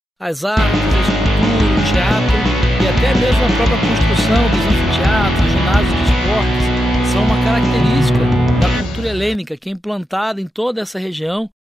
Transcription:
0.57 G#1 G#2 D#3 G#3, kick, ride
0.74 G#2 D#3 G#3, snare
0.91 G#1 G#2 D#3 G#3, kick, ride
1.08 G#2 D#3 G#3, snare
1.25 G#1 G#2 D#3 G#3, kick, ride
1.42 G#1 G#2 D#3 G#3, snare
1.60 G#1 G#2 D#3 G#3, kick, ride
1.76 F#1 G#2 D#3 G#3, snare
1.94 B1 B2 F#3 B3, kick, ride
2.10 B2 F#3 B3, snare
2.28 B1 B2 F#3 B3, kick, ride
2.45 B2 F#3 B3, snare
2.62 B1 B2 F#3 B3, kick, ride
2.80 A1 B2 F#3 B3, snare
2.96 B1 B2 F#3 B3, kick, ride
3.14 G#1 B2 F#3 B3, snare
3.31 A1 A2 E3 A3, kick, ride
3.47 A2 E3 A3, snare
3.65 A1 A2 E3 A3, kick, ride
3.83 A2 E3 A3, snare
3.99 A1 A2 E3 A3, kick, ride
4.17 A1 A2 E3 A3, snare
4.35 A1 A2 E3 A3, kick, ride
4.52 F#1 A2 E3 A3, snare
4.70 E1 E2 B2 E3, kick, snare
4.88 E2 B2 E3
5.04 E1 E2 B2 E3, kick, high tom
5.22 E2 B2 E3, high tom
5.39 E1 E2 B2 E3, kick, mid tom
5.56 C#2 E2 B2 E3
5.74 E1 E2 B2 E3, kick, floor tom
5.90 E1 E2 B2 E3, floor tom
6.08 B1 B2 F#3, kick, crash
6.12 B3
6.26 kick, crash
6.42 crash
6.60 kick, crash
6.77 crash
6.94 kick, crash
7.12 crash
7.29 kick, crash
7.46 crash
7.63 snare
7.80 high tom
7.98 high tom
8.15 mid tom
8.32 mid tom
8.48 floor tom
8.61 B1 B2 F#3, kick, snare, crash
8.65 B3

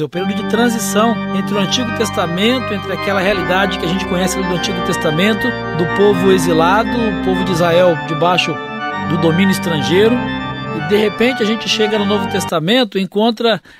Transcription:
0.14 G1 G2 G5
0.26 D5
0.39 D4 G4
0.52 A#5
0.64 G5
0.78 D5
0.90 G4
1.02 A#5
1.14 D5
1.27 G4
1.39 D3
1.51 D4 A#5
1.63 G1 G2 G5
1.74 D#5
1.87 D#4 G4
1.99 C6
2.11 G5
2.24 D#5
2.35 G4
2.48 C6
2.59 D#5
2.72 G4
2.84 G3
2.96 D#4 C6
3.08 C2 C3 F#5
3.21 D5
3.33 D4 F#4
3.44 A5
3.57 F#5
3.70 D5
3.82 F#4
3.94 A5
4.06 D5
4.18 F#4
4.29 C4
4.42 D4 A5
4.54 A#1 A#2 G5
4.66 D5
4.77 D4 G4
4.90 A#5
5.01 G5
5.15 D5
5.26 G4
5.38 A#5
5.50 D5
5.63 G4
5.75 A#3
5.88 D4 A#5
5.99 C2 C3 A5
6.13 D#5
6.24 A3 A4
6.37 A5
6.48 D#5
6.61 A4
6.73 C4
6.85 A5
6.97 D#5
7.09 A4
7.21 C4
7.34 A3 A5
7.45 D2 D3 A5
7.57 D5
7.70 D4 A4
7.83 F#5
7.94 A5
8.07 D5
8.19 A4
8.31 F#5
8.43 D5
8.55 A4
8.67 A3
8.79 D4 F#5
8.92 G1 G2 A#5
9.03 D5
9.16 D4 A#4
9.29 G5
9.41 A#5
9.53 D5
9.65 A#4
9.78 G5
9.90 C2 C3 A5
10.02 D#5
10.14 A3 A4
10.27 A5
10.39 D2 D3 A5
10.53 D5
10.66 A3 A4
10.79 F#5
10.91 A5
11.04 D5
11.16 A4
11.28 F#5
11.41 D5
11.54 A4
11.67 A3
11.79 A3 F#5
11.91 G1 G2 A#5
12.04 D5
12.15 A#3 A#4
12.28 G5
12.40 A#5

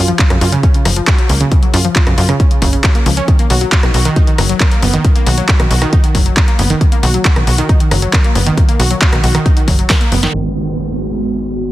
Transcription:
Already playing: F#2
0.08 F3, closed hi-hat
0.19 F4, kick, clap, closed hi-hat
0.30 F#2 C#3, cross-stick, closed hi-hat
0.41 F#2 F4, open hi-hat
0.52 C#3, closed hi-hat
0.63 C#4, kick, closed hi-hat
0.74 C#3, closed hi-hat
0.85 F#1 F3, cross-stick, open hi-hat
0.96 F3, closed hi-hat
1.07 F#4, kick, clap, closed hi-hat
1.18 F#3, closed hi-hat
1.29 C#2 A#3, open hi-hat
1.41 C#3, closed hi-hat
1.52 C#3, kick, closed hi-hat
1.63 F#3, closed hi-hat
1.74 F#2 F4, open hi-hat
1.85 F3, closed hi-hat
1.96 F4, kick, clap, closed hi-hat
2.07 F#2 C#3, cross-stick, closed hi-hat
2.18 F#2 F4, open hi-hat
2.29 C#3, cross-stick, closed hi-hat
2.40 C#4, kick, closed hi-hat
2.51 C#3, closed hi-hat
2.62 F#1 C#3, kick, open hi-hat
2.73 C#3, closed hi-hat
2.84 F#3, kick, clap, closed hi-hat
2.95 A#3, closed hi-hat
3.06 C#2 F3, open hi-hat
3.17 C#4, closed hi-hat
3.28 D#3, kick, closed hi-hat
3.39 A#3, closed hi-hat
3.50 B1 F#4, open hi-hat
3.61 F#3, closed hi-hat
3.72 F#4, kick, clap, closed hi-hat
3.83 B1 D#3, cross-stick, closed hi-hat
3.94 B1 F#4, open hi-hat
4.05 D#3, closed hi-hat
4.16 D#4, kick, closed hi-hat
4.27 D#3, closed hi-hat
4.38 F#1 F#3, cross-stick, open hi-hat
4.49 F#3, closed hi-hat
4.60 A#4, kick, clap, closed hi-hat
4.71 A#3, closed hi-hat
4.82 F#1 B3, open hi-hat
4.94 D#3, closed hi-hat
5.05 D#3, kick, closed hi-hat
5.16 A#3, closed hi-hat
5.27 B1 F#4, open hi-hat
5.38 F#3, closed hi-hat
5.49 F#4, kick, clap, closed hi-hat
5.60 B1 D#3, cross-stick, closed hi-hat
5.71 B1 F#4, open hi-hat
5.82 D#3, cross-stick, closed hi-hat
5.93 D#4, kick, closed hi-hat
6.04 D#3, closed hi-hat
6.15 F#1 F#3, kick, open hi-hat
6.26 F#3, closed hi-hat
6.37 A#4, kick, clap, closed hi-hat
6.48 A#3, closed hi-hat
6.59 F#1 B3, open hi-hat
6.70 D#3, closed hi-hat
6.81 D#3, kick, closed hi-hat
6.92 A#3, closed hi-hat
7.03 B1 F#4, open hi-hat
7.14 F#3, closed hi-hat
7.25 F#4, kick, clap, closed hi-hat
7.36 B1 D#3, cross-stick, closed hi-hat
7.47 B1 F#4, open hi-hat
7.58 D#3, closed hi-hat
7.69 D#4, kick, closed hi-hat
7.80 D#3, closed hi-hat
7.91 F#1 F#3, cross-stick, open hi-hat
8.02 F#3, closed hi-hat
8.13 A#4, kick, clap, closed hi-hat
8.24 A#3, closed hi-hat
8.35 F#1 B3, open hi-hat
8.47 D#3, closed hi-hat
8.57 D#3, kick, closed hi-hat
8.69 A#3, closed hi-hat
8.80 B1 F#4, open hi-hat
8.91 F#3, closed hi-hat
9.02 F#4, kick, clap, closed hi-hat
9.13 B1 D#3, cross-stick, closed hi-hat
9.24 B1 F#4, open hi-hat
9.35 D#3, cross-stick, closed hi-hat
9.46 D#4, kick, closed hi-hat
9.57 D#3, closed hi-hat
9.68 F#1 F#3, kick, open hi-hat
9.79 F#3, closed hi-hat
9.90 A#4, kick, snare, clap, closed hi-hat
10.01 A#3, closed hi-hat
10.12 F#1 B3, open hi-hat
10.23 D#3, snare, closed hi-hat
10.34 G#1 D#3 G#3 B3 F#4, downlifter
10.56 D#3 G#3 B3 F#4
10.78 D#3 G#3 B3 F#4
10.89 D#3 G#3 B3 F#4
11.11 D#3 G#3 B3 F#4
11.22 D#3 G#3 B3 F#4
11.44 D#3 G#3 B3 F#4
11.66 D#3 G#3 B3 F#4

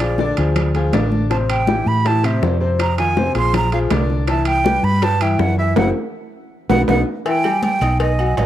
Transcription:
Already playing: A#1 D5
0.00 F3 F4 G#4, high bongo, high conga, high timbale
0.18 D3 D4 D5, high bongo, high conga, low timbale
0.37 D2 F3 F4 G#4, high conga, high timbale
0.56 high bongo, high conga, low conga, high timbale
0.74 F3 F4 G#4, high bongo, high conga, high timbale
0.93 A1 D3 D4 D5, high bongo, low bongo, high conga, high timbale, low timbale
1.12 high bongo, high conga
1.30 C3 C4 C5 A5, high bongo, high conga, high timbale
1.49 G5, high conga, high timbale
1.67 E3 E4 G4, high bongo, high conga, low timbale
1.86 A2 B5, high conga
2.05 E3 E4 G4 A5, high bongo, high conga, high timbale
2.23 C3 C4 C5 E5, high conga, high timbale
2.42 F2, high bongo, low bongo, high conga, low timbale
2.60 C3 C4 C5
2.79 A#5, high bongo, high conga, high timbale
2.98 D#3 D#4 F4 G#5, high bongo, high conga, high timbale
3.17 C3 C4 C5, high bongo, high conga, low timbale
3.35 A#1 F3 F4 G#4 C6, high conga, high timbale
3.54 A#5, high bongo, high conga, low conga, high timbale
3.72 F3 F4 G#4 F5, high bongo, high timbale
3.90 C2 D3 D4 D5, high bongo, low bongo, high conga, high timbale, low timbale
4.10 high bongo
4.28 E3 E4 E5 A5, high bongo, high conga, high timbale
4.45 G5, high conga, high timbale
4.64 G3 G4 B4, high bongo, high conga, low timbale
4.83 G2 B5, high conga
5.02 G3 G4 B4 A5, high bongo, high timbale
5.21 E3 E4 E5 G5, high conga, high timbale
5.39 F#2 F#5, high bongo, low bongo, high conga, low timbale
5.58 E3 E4 E5
5.76 F#1 C4 E4 F#4 F#5, low bongo, high conga, high timbale
6.70 B1 B3 D#4 F#4 F#5, low bongo, high conga, high timbale
6.88 B1 B3 D#4 F#4 F#5, low bongo, high conga, high timbale
7.25 E3 E4 E5 G5, cowbell, high conga, low agogo
7.44 G3 G4 G5, high conga, low agogo
7.62 G5, cowbell, high conga, low timbale
7.81 B1 D#4 D#5 D#6, cowbell, high conga, low agogo
8.00 D#5, cowbell, high conga, low agogo
8.19 F#3 F#4 F#5, high conga, low agogo
8.37 A1 D#5, cowbell, high conga, low timbale, low agogo

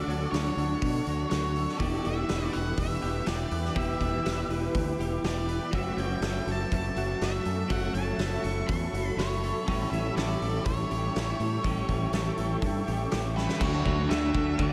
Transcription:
Already playing: D3 F#3 A3 D4 F#4 A4 C#5 D5 F#5 C#6
0.06 D2 A3 D4 F#4 C#5, open hi-hat
0.32 D2 F#3 A3 D4 F#4 A4 C#5, snare, open hi-hat
0.56 D2 A3 D4 F#4 A4, open hi-hat
0.82 B2, kick, open hi-hat
1.05 D2 A3 D4 F#4, open hi-hat
1.29 D2 F#3 A3 D4 F#4 C#5, snare, open hi-hat
1.56 A4, open hi-hat
1.69 snare
1.78 E1 E3 B3 E4 G4 B4 D5 E5 G5 D6, kick, open hi-hat
2.02 E1 B3 E4 G4 D5 E5, open hi-hat
2.27 E1 E3 B3 E4 G4 B4, snare, open hi-hat
2.51 E1 B3 E4 G4 B4 F#5, open hi-hat
2.77 E1 E5, kick, open hi-hat
3.02 E1 B3 E4 G4, open hi-hat
3.26 E1 E3 B3 E4 G4 D5, snare, open hi-hat
3.51 E2 B4, open hi-hat
3.65 snare
3.75 E1 E3 B3 E4 G4 E5, kick, open hi-hat
3.99 E1 B3 E4 G4 D5, kick, open hi-hat
4.25 E1 E3 B3 E4 G4 B4, snare, open hi-hat
4.48 E1 B3 E4 G4 B4, open hi-hat
4.75 D2, kick, open hi-hat
4.98 E1 B3 E4 G4, open hi-hat
5.23 E1 E3 B3 E4 G4, snare, open hi-hat
5.27 D5
5.48 B4, open hi-hat
5.71 F#1 F#3 A3 C#4 F#4 A4 E5 A5 C#6, kick, open hi-hat
5.96 F#1 A3 C#4 F#4 C#5 G5, open hi-hat
6.20 F#1 F#3 A3 C#4 F#4 A4, snare, open hi-hat
6.46 F#1 A3 C#4 F#4 A4, open hi-hat
6.52 A5
6.72 F#1 A5, kick, open hi-hat
6.95 F#1 A3 C#4 F#4, open hi-hat
7.20 F#1 F#3 A3 C#4 F#4 E5, snare, open hi-hat
7.45 F#2 A4, open hi-hat
7.69 F#1 F#3 A3 C#4 F#4 F#5 B5, kick, open hi-hat
7.94 F#1 A3 C#4 F#4 C#5 A5, open hi-hat
8.18 F#1 F#3 A3 C#4 F#4 A4, snare, open hi-hat
8.43 F#1 A3 C#4 F#4 A4 C#6, open hi-hat
8.68 E2 C#6, kick, open hi-hat
8.93 F#1 A3 C#4 F#4, open hi-hat
9.16 F#1 F#3 A3 C#4 F#4 C#5, snare, open hi-hat
9.43 A4, open hi-hat
9.66 A1 A2 E3 G3 C#4 E4 G4 A4 C#5 G5 C#6, kick, open hi-hat
9.91 A1 G3 C#4 E4 C#5 E5, open hi-hat
10.15 A1 E3 G3 C#4 E4 A4 D5, snare, open hi-hat
10.40 A1 G3 C#4 E4 A4, open hi-hat
10.65 A1 C#5, kick, open hi-hat
10.90 A1 G3 C#4 E4 G4, open hi-hat
11.15 A1 E3 G3 C#4 E4 G4, snare, open hi-hat
11.40 A2 A4, open hi-hat
11.63 A1 A2 E3 G3 C#4 E4 G4 A4, kick, open hi-hat
11.89 A1 G3 C#4 E4 C#5, kick, open hi-hat
12.11 A1 E3 G3 C#4 E4 A4, snare, open hi-hat
12.37 A1 G3 C#4 E4 A4, open hi-hat
12.62 G2, kick, open hi-hat
12.86 A1 G3 C#4 E4 G4, open hi-hat
13.11 A1 E3 G3 C#4 E4 G4, snare, open hi-hat
13.37 A4 B4, snare
13.49 snare
13.59 D2 D3 F#3 A3 D4 F#4 A4 F#5 C#6, kick, crash
13.63 C#5
13.84 D2 A3 D4 F#4 C#5, kick
14.09 D2 D3 F#3 A3 D4 F#4 A4 E5, snare, crash
14.34 D2 A3 D4 F#4 A4, kick
14.58 D2 D3 A3 D4 F#4 D5, kick, crash

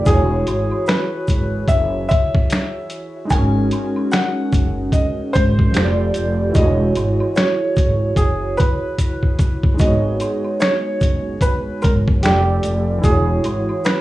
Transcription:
0.01 E3 E4
0.06 E1 F#4 G#4, kick, closed hi-hat, maracas
0.11 G#4 C#5
0.47 G#1, closed hi-hat, high woodblock, maracas
0.71 high woodblock
0.86 B4, finger snap, snare, closed hi-hat, maracas
1.27 G#1, kick, closed hi-hat, maracas
1.68 F#1 E5, kick, closed hi-hat, maracas
2.09 E5, kick, closed hi-hat, high woodblock, maracas
2.35 kick
2.50 finger snap, snare, closed hi-hat, maracas
2.90 closed hi-hat, maracas
3.25 G#3 D#4
3.30 G#1 F#4 A#4 G#5, kick, closed hi-hat, maracas
3.36 C#4 G#4
3.71 closed hi-hat, high woodblock, maracas
3.96 high woodblock
4.12 F#5, finger snap, snare, closed hi-hat, maracas
4.52 F#1, kick, closed hi-hat, maracas
4.92 D#5, kick, closed hi-hat, maracas
5.18 muted upright bass stroke
5.33 G#1 C5, kick, closed hi-hat, high woodblock, maracas
5.59 kick
5.71 F1 F3 F4 G4, closed hi-hat, maracas
5.77 A4 C5, finger snap, snare
5.85 D5
6.14 F1, closed hi-hat, maracas
6.50 E3 E4
6.55 E1 F#4 D#5, kick, closed hi-hat, maracas
6.60 G#4 C#5
6.96 G#1, closed hi-hat, high woodblock, maracas
7.20 high woodblock
7.36 C#5, finger snap, snare, closed hi-hat, maracas
7.76 G#1, kick, closed hi-hat, maracas
8.16 F#1 G#4, kick, closed hi-hat, maracas
8.57 B4, kick, closed hi-hat, high woodblock, maracas
8.98 kick, closed hi-hat, maracas
9.23 kick
9.39 kick, closed hi-hat, maracas
9.63 kick
9.74 G#3 D#4
9.79 G#1 F#4 G#4 D#5, kick, closed hi-hat, maracas
9.85 B3 C#5
10.20 closed hi-hat, high woodblock, maracas
10.44 high woodblock
10.60 C#5, finger snap, snare, closed hi-hat, maracas
11.01 F#1, kick, closed hi-hat, maracas
11.41 B4, kick, closed hi-hat, maracas
11.66 muted upright bass stroke
11.82 G#1 A#4, kick, closed hi-hat, high woodblock, maracas
12.08 kick
12.21 F1 F3 F4 G4, closed hi-hat, maracas
12.25 A4 D5, finger snap, snare
12.63 F1, closed hi-hat, maracas
12.98 E3 E4
13.03 E1 F#4 G#4, kick, closed hi-hat, maracas
13.08 G#4 C#5
13.44 G#1, closed hi-hat, high woodblock, maracas
13.69 high woodblock
13.84 B4, finger snap, snare, closed hi-hat, maracas

